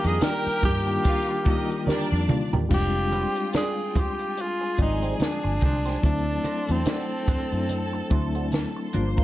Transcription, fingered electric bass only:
0.05 0.19 F2 medium
0.47 muted fingered electric bass stroke soft
0.63 0.97 G2 medium
1.88 muted fingered electric bass stroke soft
2.12 2.26 F2 medium
2.53 2.68 D#2 medium
2.71 3.24 F1 medium
4.79 5.13 G#1 medium
5.45 5.59 G1 medium
5.63 5.96 C2 medium
6.04 6.37 D2 medium
6.69 6.83 E2 medium
7.28 muted fingered electric bass stroke soft
7.53 8.00 F#2 medium
8.11 8.65 D2 medium
8.96 9.23 G1 medium

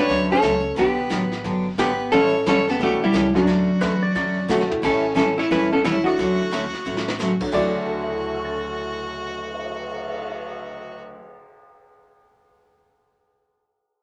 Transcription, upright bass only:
0.09 0.42 D2 medium
0.42 0.75 C#2 medium
0.77 1.10 B1 medium
1.10 1.43 A1 medium
1.44 1.77 G1 medium
1.78 2.11 G#1 medium
2.12 2.45 A1 medium
2.46 2.79 G1 medium
2.79 3.12 B1 medium
3.13 3.46 C#2 medium
3.47 3.80 D2 medium
3.82 4.14 E2 medium
4.15 4.48 F#2 medium
4.49 4.81 B2 medium
4.83 5.37 A1 medium
5.50 6.04 E1 medium
6.18 6.72 D2 medium
6.86 7.40 A1 medium
7.53 11.14 D2 medium

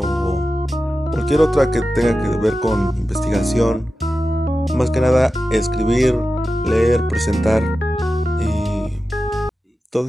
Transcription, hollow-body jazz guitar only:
2.02 2.42 F3 medium
2.02 2.42 A#3 medium
2.02 2.42 D#4 medium
3.34 3.74 G#3 soft
3.34 3.75 C#4 soft
3.34 3.75 F4 soft
7.33 7.73 F#3 soft
7.33 7.73 A#3 soft
7.33 7.73 C4 soft

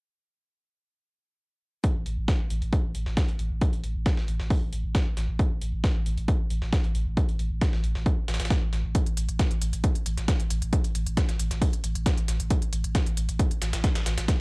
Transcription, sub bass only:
1.95 2.05 A1 medium
2.06 2.17 A1 medium
2.18 2.28 A1 medium
2.40 2.50 A1 medium
2.50 2.61 A1 loud
2.62 2.72 A1 medium
2.84 2.94 A1 medium
2.95 3.06 A1 loud
3.06 3.17 A1 medium
3.29 3.39 A1 medium
3.39 3.50 A1 loud
3.51 3.61 A1 medium
3.73 3.83 A1 medium
3.84 3.95 A1 medium
3.95 4.06 A1 medium
4.17 4.28 A1 medium
4.28 4.39 A1 loud
4.40 4.50 A1 medium
4.62 4.72 A1 medium
4.73 4.84 A1 loud
4.84 4.95 A1 medium
5.06 5.16 A1 medium
5.17 5.28 A1 loud
5.29 5.39 A1 medium
5.51 5.61 A1 medium
5.62 5.72 A1 loud
5.73 5.84 A1 medium
5.95 6.05 A1 medium
6.06 6.17 A1 loud
6.17 6.28 A1 medium
6.40 6.50 A1 medium
6.50 6.61 A1 loud
6.62 6.72 A1 medium
6.84 6.94 A1 medium
6.95 7.06 A1 loud
7.06 7.17 A1 medium
7.28 7.39 A1 medium
7.39 7.50 A1 loud
7.51 7.61 A1 medium
7.73 7.83 A1 medium
7.84 7.95 A1 loud
7.95 8.06 A1 medium
8.17 8.28 A1 medium
8.28 8.39 A1 loud
8.40 8.50 A1 medium
8.62 8.72 A1 medium
8.73 8.84 A1 loud
8.84 8.95 A1 medium
9.06 9.16 A1 medium
9.17 9.28 A1 loud
9.29 9.39 A1 medium
9.51 9.61 A1 medium
9.62 9.72 A1 loud
9.73 9.84 A1 medium
9.95 10.05 A1 medium
10.06 10.17 A1 loud
10.17 10.28 A1 medium
10.40 10.50 A1 medium
10.50 10.61 A1 loud
10.62 10.72 A1 medium
10.84 10.94 A1 medium
10.95 11.06 A1 loud
11.06 11.17 A1 medium
11.29 11.39 A1 medium
11.39 11.50 A1 loud
11.51 11.61 A1 medium
11.73 11.83 A1 medium
11.84 11.95 A1 loud
11.95 12.06 A1 medium
12.18 12.28 A1 medium
12.28 12.39 A1 loud
12.40 12.50 A1 medium
12.62 12.72 A1 medium
12.73 12.84 A1 loud
12.84 12.95 A1 medium
13.06 13.17 A1 medium
13.17 13.28 A1 medium
13.29 13.39 A1 medium
13.51 13.61 A1 medium
13.62 13.73 A1 loud
13.73 13.84 A1 medium
13.95 14.05 A1 medium
14.06 14.17 A1 loud
14.18 14.28 A1 medium

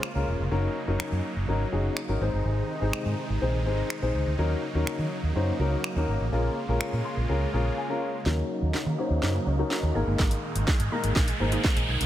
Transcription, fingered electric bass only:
0.15 0.23 C#2 medium
0.27 0.35 E1 medium
0.40 0.47 F1 medium
0.52 0.66 F#1 loud
0.88 0.95 F#1 medium
1.00 muted fingered electric bass stroke soft
1.12 1.19 F#2 loud
1.36 1.44 F#1 medium
1.48 1.63 G#1 medium
1.73 1.87 F#1 medium
2.09 2.16 G#1 medium
2.21 2.28 G#1 loud
2.33 2.41 G1 medium
2.45 2.60 G#1 loud
2.82 2.89 G#1 medium
3.05 3.13 G#2 loud
3.30 3.37 G#1 medium
3.42 3.66 A#1 medium
3.66 3.81 G#1 medium
4.02 4.10 A#1 medium
4.14 4.22 C#2 medium
4.26 4.34 D2 medium
4.38 4.53 D#2 loud
4.75 4.82 D#2 medium
4.99 5.06 D#3 medium
5.23 5.31 D#2 medium
5.35 5.50 F#2 medium
5.59 5.74 C#2 medium
5.96 6.03 D#2 medium
6.08 6.15 G#1 medium
6.20 6.27 A1 medium
6.32 6.47 A#1 medium
6.68 6.76 A#1 medium
6.93 7.00 A#2 medium
7.17 7.24 A#1 medium
7.29 7.44 C#2 medium
7.54 7.68 A#1 medium
8.26 8.41 D#2 loud
8.62 8.69 D#2 medium
8.74 muted fingered electric bass stroke soft
8.86 8.94 D#3 medium
9.10 9.18 D#2 medium
9.22 9.37 F#2 medium
9.46 9.61 C#2 loud
9.83 9.90 D#2 medium
9.95 10.02 G#1 medium
10.07 10.14 G1 medium
10.19 10.34 G#1 loud
10.55 10.63 G#1 medium
10.80 10.87 G#2 loud
11.04 11.11 G#1 medium
11.16 11.31 A#1 loud
11.40 11.55 G#1 medium
11.76 11.84 A#1 loud
11.88 11.96 B1 medium
12.00 12.05 C2 medium

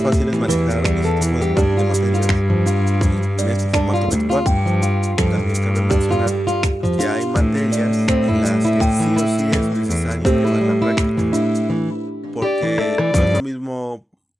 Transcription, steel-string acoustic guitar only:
0.00 0.12 E4 medium
0.33 0.47 E3 medium
0.48 0.68 E3 medium
0.85 1.03 G3 medium
1.05 1.19 A4 medium
1.21 1.39 E3 medium
1.41 1.56 G4 medium
1.57 1.76 D4 medium
1.77 1.92 F4 medium
1.94 2.12 G3 medium
2.14 2.29 F4 medium
2.50 2.64 F3 medium
2.66 3.01 F4 medium
3.02 3.21 F3 medium
3.74 3.92 D4 medium
3.94 4.08 F4 loud
4.09 4.28 G3 medium
4.30 4.45 F4 medium
4.66 4.81 F3 medium
4.82 5.17 F4 medium
5.18 5.38 F3 medium
5.91 6.09 D4 loud
6.11 6.25 F4 medium
6.26 6.45 G3 medium
6.47 6.62 F4 loud
6.83 6.98 F3 medium
6.99 7.34 F4 medium
7.35 7.55 E3 medium
8.08 8.26 C4 loud
8.28 8.43 E4 medium
8.44 8.63 G3 medium
8.65 8.80 E4 loud
9.00 9.15 E3 medium
9.16 9.51 E4 medium
9.52 9.72 E3 medium
10.25 10.43 C4 medium
10.45 10.59 E4 loud
10.61 10.79 G3 medium
10.82 10.97 E4 loud
11.17 11.32 E3 medium
11.33 11.68 E4 medium
11.70 11.89 E3 medium
12.42 12.60 G4 loud
12.63 12.77 E3 medium
12.78 12.96 A3 medium
12.99 13.14 E3 loud
13.14 13.34 F3 medium

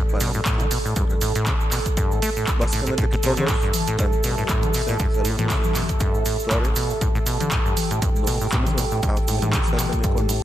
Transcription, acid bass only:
0.21 0.32 B2 medium
0.35 0.41 A2 medium
0.46 0.61 A2 medium
0.60 0.66 E3 medium
0.71 0.79 B2 medium
0.85 0.94 A2 medium
0.96 1.04 G2 medium
1.21 1.33 A2 medium
1.35 1.48 A2 loud
1.47 1.54 D3 medium
1.72 1.80 B2 medium
1.97 2.13 G2 medium
2.11 2.20 A2 loud
2.22 2.30 A3 loud
2.37 2.46 A2 medium
2.62 2.65 A2 medium
2.73 2.80 A2 medium
2.87 2.91 A2 medium
2.98 3.06 A2 medium
3.12 3.16 A2 loud
3.23 3.35 B2 medium
3.37 3.46 D3 medium
3.48 3.56 A2 medium
3.62 3.72 G2 medium
3.88 3.97 A2 medium
3.99 4.07 G2 medium
4.24 4.36 B2 medium
4.38 4.44 A2 medium
4.49 4.65 A2 medium
4.63 4.69 E3 medium
4.74 4.82 B2 medium
4.88 4.98 A2 medium
5.00 5.07 G2 medium
5.25 5.36 A2 medium
5.39 5.52 A2 loud
5.50 5.58 D3 medium
5.75 5.83 B2 medium
6.00 6.16 G2 medium
6.14 6.24 A2 loud
6.26 6.37 A2 medium
6.51 6.58 A2 medium
6.65 6.74 A1 medium
6.76 6.91 B2 medium
6.90 6.94 A2 medium
7.01 7.09 A2 medium
7.15 7.19 A2 loud
7.26 7.38 B2 medium
7.40 7.50 D3 medium
7.51 7.59 A2 medium
7.66 7.75 G2 medium
7.91 8.00 A2 medium
8.02 8.10 G2 medium
8.27 8.39 B2 medium
8.41 8.47 A2 medium
8.53 8.68 A2 medium
8.66 8.73 E3 medium
8.78 8.85 B2 medium
8.92 9.01 A2 medium
9.03 9.11 G2 medium
9.28 9.40 A2 medium
9.42 9.55 A2 loud
9.53 9.61 D3 medium
9.78 9.86 B2 medium
10.04 10.19 G2 medium
10.18 10.27 A2 loud
10.29 10.41 A2 medium

